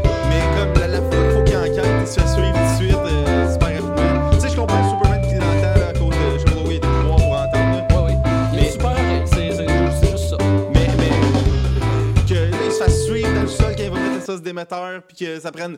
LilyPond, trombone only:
\new Staff \with { instrumentName = "Trombone" } { \time 4/4 \key c \major \tempo 4 = 84 e'8. d'16 c'4. d'16 r16 e'8. r16 | d'8 c'8 d'4. e'16 r4 r16 | r1 | r1 |
r1 | }